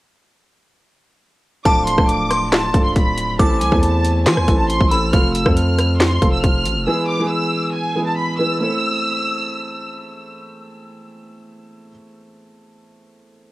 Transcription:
1.65 D1 F3 A3 D4 F4 A4 A5 D6, kick, closed hi-hat
1.87 C6, closed hi-hat
1.98 D1 F3 A3 D4 F4 A4, kick, cross-stick
2.09 D6, closed hi-hat
2.30 C6, cross-stick, closed hi-hat
2.52 A5, snare, clap, closed hi-hat
2.74 C1 F3 A3 D4 F4 A4, kick, closed hi-hat
2.85 C6
2.96 D1 B5, kick, closed hi-hat
3.18 closed hi-hat
3.39 A1 E3 A3 C4 E4 A4 A5 D6, kick, closed hi-hat
3.61 C2 G#5, closed hi-hat
3.71 E2 E3 A3 C4 E4 A4, kick
3.83 A5, closed hi-hat
4.05 closed hi-hat
4.26 E3 G#5 C6, snare, clap, closed hi-hat
4.37 E2, cross-stick
4.47 A1 E3 A3 C4 E4 A4, kick, closed hi-hat
4.59 A5
4.70 C6, closed hi-hat
4.81 A1, kick
4.91 E3 A3 C4 E4 A4 B5 E6, closed hi-hat
5.13 F1 F3 A3 C4 F4 A4 F6, kick, closed hi-hat
5.35 E6, closed hi-hat
5.45 F2 F3 A3 C4 F4 A4, kick, cross-stick
5.57 F6, closed hi-hat
5.79 cross-stick, closed hi-hat
6.00 C6, snare, clap, closed hi-hat
6.21 F1 F3 A3 C4 F4 A4, kick, closed hi-hat
6.33 E6
6.43 F1 F6, kick, closed hi-hat
6.65 A1, closed hi-hat
6.76 F1
6.87 E3 G#3 B3 E4 G#4 E6
7.08 D6
7.19 E3 G#3 B3 E4 G#4
7.30 E6
7.74 G#5
7.95 E3 G#3 B3 E4 G#4
8.07 A5
8.18 B5
8.39 E3 G#3 B3 E4 B4 E6
8.59 A3 C4 E4 E6
8.63 A4

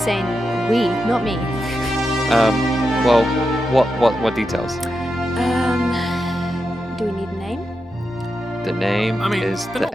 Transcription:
Already playing: A#2 D4 D#4 F4 G4 B4 D5 G5 B5
0.14 A#1 A#2 F4 D5
0.41 B4
0.68 D4 G4 B5
0.95 D4
1.22 C2 C3 C4 D#4 G4 G5
1.49 C4
1.75 D#4
2.01 C5
2.26 D#4
2.53 D#5
2.79 A4 C6
3.07 A#4 D#5
3.34 A4 C5
3.62 D#4 A#4
3.91 C4 A4
4.18 G3 G4
4.48 F1 F2 C4 F4 A5
4.77 C4
5.05 F4
5.34 A4
5.61 C5
5.90 F5
6.47 F5
6.76 C5
7.05 A4
7.34 F4
7.64 C4
7.90 A#1 A#2 D4 F4 A#5
8.20 D4
8.46 F4 C6
8.75 A#4
9.01 D4 D5 D6
9.29 F5
9.57 G4 A#5
9.85 F5

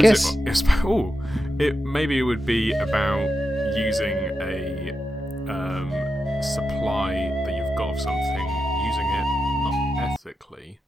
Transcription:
Already playing: C#2 C#3
2.70 D#5
2.86 C#5
4.86 C#2 C#3
5.90 D#5
6.25 E5
8.04 F#5
8.38 B5
8.47 A#5
9.71 G#5
9.94 F#5

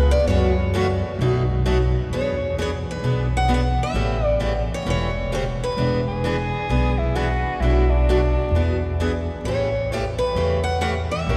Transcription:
Already playing: B4
0.11 D5
0.27 F#2 C#3 E3 A3 C#4 F#4 C#5
0.74 C#3 E3 A3 C#4 F#4
1.19 B1 B2 F#3 A3 D#4 F#4
1.66 B2 F#3 A3 D#4 F#4
2.09 E2 C#5
2.14 E3 B3 D4 G#4
2.58 E3 B3 D4 G#4 C#5
2.91 B4
3.02 B1 E3 B3 D4 G#4
3.37 F#5
3.48 E3 B3 D4 G#4
3.54 F#5
3.83 E5
3.93 A1 C#3 E3 A3 C#4 G4
4.25 D5
4.40 C#3 E3 A3 C#4 G4
4.74 C#5
4.85 E1 C#3 E3 A3 C#4 G4
4.90 C#5
5.32 C#3 E3 A3 C#4 G4 C5
5.64 B4
5.77 E1 E3 B3 D4 G#4
6.08 G#4
6.24 E3 B3 D4 G#4
6.69 B1 E3 B3 D4 G#4
6.98 E4
7.15 E3 B3 D4 F#4 G#4
7.60 B1 B2 F#3 A3 D4 E4 F#4
7.90 D4
8.09 B2 F#3 A3 D4 F#4
8.51 E2
8.55 E3 B3 D4 G#4
9.00 E3 B3 D4 G#4
9.44 A1 C#3 E3 A3 C#4 G4 C#5
9.92 C#3 E3 A3 C#4 G4
9.98 B4
10.18 B4
10.35 E2 C#3 E3 A3 C#4 G4
10.64 F#5
10.81 C#3 E3 A3 C#4 G4 F#5
11.11 E5
11.26 A#1 E3 A#3 C#4 G4 A#4

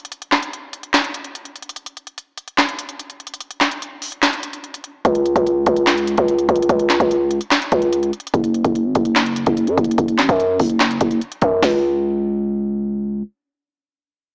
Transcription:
0.05 closed hi-hat
0.12 closed hi-hat
0.22 closed hi-hat
0.32 snare, clap, closed hi-hat
0.43 closed hi-hat
0.53 closed hi-hat
0.73 closed hi-hat
0.83 closed hi-hat
0.94 snare, clap, closed hi-hat
1.04 closed hi-hat
1.14 closed hi-hat
1.24 closed hi-hat
1.35 closed hi-hat
1.45 closed hi-hat
1.56 closed hi-hat
1.62 closed hi-hat
1.69 closed hi-hat
1.76 closed hi-hat
1.86 closed hi-hat
1.97 closed hi-hat
2.07 closed hi-hat
2.18 closed hi-hat
2.38 closed hi-hat
2.48 closed hi-hat
2.58 snare, clap, closed hi-hat
2.69 closed hi-hat
2.79 closed hi-hat
2.89 closed hi-hat
2.99 closed hi-hat
3.10 closed hi-hat
3.20 closed hi-hat
3.27 closed hi-hat
3.34 closed hi-hat
3.41 closed hi-hat
3.51 closed hi-hat
3.61 snare, clap, closed hi-hat
3.71 closed hi-hat
3.82 closed hi-hat
4.02 open hi-hat
4.12 closed hi-hat
4.23 snare, clap, closed hi-hat
4.33 closed hi-hat
4.43 closed hi-hat
4.53 closed hi-hat
4.64 closed hi-hat
4.74 closed hi-hat
4.84 closed hi-hat
5.05 C#2, kick, closed hi-hat
5.15 closed hi-hat
5.26 closed hi-hat
5.36 C#2, kick, closed hi-hat
5.47 closed hi-hat
5.66 C#2, kick, closed hi-hat
5.76 closed hi-hat
5.87 snare, clap, closed hi-hat
5.97 closed hi-hat
6.07 closed hi-hat
6.18 C#2, kick, closed hi-hat
6.28 closed hi-hat
6.39 closed hi-hat
6.49 C#2, kick, closed hi-hat
6.56 closed hi-hat
6.62 closed hi-hat
6.69 C#2, kick, closed hi-hat
6.79 closed hi-hat
6.90 snare, clap, closed hi-hat
7.00 C#2, kick, closed hi-hat
7.11 closed hi-hat
7.31 closed hi-hat
7.41 closed hi-hat
7.51 snare, clap, closed hi-hat
7.62 closed hi-hat
7.72 C#2, kick, closed hi-hat
7.82 closed hi-hat
7.93 closed hi-hat
8.03 closed hi-hat
8.13 closed hi-hat
8.20 closed hi-hat
8.27 closed hi-hat
8.34 F#1, kick, closed hi-hat
8.44 closed hi-hat
8.54 closed hi-hat
8.64 F#1, kick, closed hi-hat
8.75 closed hi-hat
8.85 G#1
8.95 F#1, kick, closed hi-hat
9.05 closed hi-hat
9.16 snare, clap, closed hi-hat
9.26 closed hi-hat
9.36 closed hi-hat
9.46 F#1, kick, closed hi-hat
9.57 closed hi-hat
9.67 F#2, closed hi-hat
9.78 F#1, kick, closed hi-hat
9.84 closed hi-hat
9.91 closed hi-hat
9.98 F#1, kick, closed hi-hat
10.08 closed hi-hat
10.18 A1, snare, clap, closed hi-hat
10.29 F#2, kick, closed hi-hat
10.40 closed hi-hat
10.60 F#1, kick, open hi-hat
10.70 closed hi-hat
10.80 snare, clap, closed hi-hat
10.91 closed hi-hat
11.01 F#1, kick, closed hi-hat
11.11 closed hi-hat
11.21 closed hi-hat
11.32 closed hi-hat
11.42 F#2, kick, closed hi-hat
11.63 C#2, kick, snare, open hi-hat

